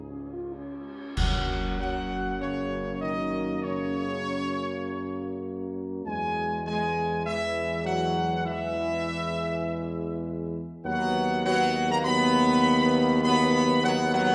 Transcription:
Already playing: tuba C#2, trombone section G#2, trumpet section G#4
0.10 french horn section C#4
0.32 french horn section F4
0.53 french horn section C#4
1.16 tuba F#2, trombone section F#3 A#3, french horn section F#3, trumpet section F#5, concert bass drum, crash
1.79 french horn section F#3, trumpet section F#5
2.40 french horn section C#3, trumpet section C#5
3.01 french horn section D#3, trumpet section D#5
3.62 french horn section C#3, trumpet section C#5
6.05 tuba E2, french horn section G#3, trombone section G#3, trumpet section G#5
6.65 trombone section E3, french horn section G#3, trumpet section G#5
7.25 french horn section E3, trumpet section E5
7.85 french horn section F#3, trumpet section F#5
8.45 french horn section E3, trumpet section E5
10.85 tuba D#2, french horn section F#3, trombone section F#3 B3, trumpet section F#5
11.45 trombone section F#3 B3, french horn section F#3, trumpet section F#5
11.90 french horn section A#3, trumpet section A#5
12.04 trombone section F#3 B3, french horn section B3, trumpet section B5
13.23 trombone section F#3 B3, french horn section B3, trumpet section B5
13.83 french horn section F#3, trombone section F#3 B3, trumpet section F#5
14.13 french horn section F#3, trumpet section F#5

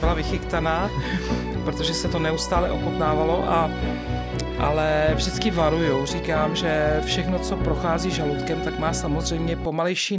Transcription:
0.03 tuba B1, detuned saw bass B1, double bass section B1, trombone section B2 F#3, cello section B2, analog synth pad F#3 D4 F#4 B4, viola section B3 D4, synth pluck B3, french horn section D4 F#4, violin section F#4 F#5, taiko, impact
0.28 tuba B1, double bass section B1, cello section B2, viola section F#3 B3, synth pluck D4, taiko low-mid
0.53 double bass section B1, tuba B1, cello section B2, viola section D3 F#3, synth pluck F#4, violin section B4 B5
0.78 double bass section B1, tuba B1, cello section B2, viola section F#3 B3, synth pluck F#4
1.03 tuba B1, double bass section B1, cello section B2, viola section B3 D4, violin section A4 A5, synth pluck B4
1.29 double bass section B1, tuba B1, cello section B2, viola section B3 D4, synth pluck B3
1.54 double bass section B1, tuba B1, cello section B2, viola section F#3 B3, synth pluck F#4, violin section B4 B5, taiko low-mid
1.79 tuba B1, double bass section B1, cello section B2, viola section D3 F#3, synth pluck B4
2.04 tuba B1, double bass section B1, cello section B2, viola section F#3 B3, synth pluck B4, taiko low-mid
2.55 tuba B1, double bass section B1, cello section B2, synth pluck B3, viola section B3 D4, violin section F#4 F#5, taiko
2.81 tuba B1, double bass section B1, cello section B2, viola section F#3 B3, synth pluck D4, taiko low-mid
3.06 tuba B1, double bass section B1, cello section B2, viola section D3 F#3, synth pluck F#4
3.30 tuba B1, double bass section B1, cello section B2, viola section F#3 B3, synth pluck F#4, violin section G4 G5
3.56 tuba B1, double bass section B1, cello section B2, viola section B3 D4, violin section F#4 F#5, synth pluck B4
3.82 double bass section B1, tuba B1, cello section B2, synth pluck B3, viola section B3 D4
4.06 tuba B1, double bass section B1, cello section B2, viola section F#3 B3, synth pluck F#4, violin section F#4 F#5, taiko low-mid
4.31 tuba B1, double bass section B1, cello section B2, viola section D3 F#3, violin section E4 E5, synth pluck B4
4.58 double bass section B1, tuba B1, cello section B2, viola section F#3 B3, synth pluck B4, taiko low-mid
5.07 double bass section B1, detuned saw bass B1, tuba B1, trombone section A2 F#3, cello section B2, synth pluck F#3, analog synth pad A3 C#4 F#4 C#5, viola section A3 C#4, french horn section C#4 F#4, violin section F#4 F#5, taiko
5.33 double bass section B1, tuba B1, cello section B2, viola section F#3 A3, synth pluck A3
5.58 double bass section B1, tuba B1, cello section B2, viola section C#3 F#3, synth pluck C#4, violin section B4 B5
5.84 tuba B1, double bass section B1, cello section B2, viola section F#3 A3, synth pluck C#4
6.09 tuba B1, double bass section B1, cello section B2, viola section A3 C#4, synth pluck F#4, violin section A4 A5
6.34 tuba B1, double bass section B1, cello section B2, synth pluck F#3, viola section A3 C#4
6.58 tuba B1, double bass section B1, cello section B2, viola section F#3 A3, synth pluck C#4, violin section F#4 F#5
6.84 tuba B1, double bass section B1, cello section B2, viola section C#3 F#3, synth pluck F#4
7.09 double bass section B1, tuba B1, cello section B2, viola section F#3 A3, synth pluck F#4
7.34 violin section E4 E5
7.59 double bass section B1, tuba B1, cello section B2, synth pluck F#3, viola section A3 C#4, violin section F#4 F#5, taiko
7.84 double bass section B1, tuba B1, cello section B2, viola section F#3 A3, synth pluck A3
8.10 tuba B1, double bass section B1, cello section B2, viola section C#3 F#3, synth pluck C#4
8.36 tuba B1, double bass section B1, cello section B2, viola section F#3 A3, synth pluck C#4
8.61 tuba B1, double bass section B1, cello section B2, viola section A3 C#4, synth pluck F#4
8.85 tuba B1, double bass section B1, cello section B2, synth pluck F#3, viola section A3 C#4
9.11 double bass section B1, tuba B1, cello section B2, viola section F#3 A3, synth pluck C#4
9.35 tuba B1, double bass section B1, cello section B2, viola section C#3 F#3, violin section F#4 F#5, synth pluck F#4
9.61 tuba B1, double bass section B1, cello section B2, viola section F#3 A3, synth pluck F#4

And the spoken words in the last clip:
byla vychyktaná, protože se to neustále ochutnávalo a ale vždycky varuju. Říkám, že všechno, co prochází žaludkem, tak má samozřejmě pomalejší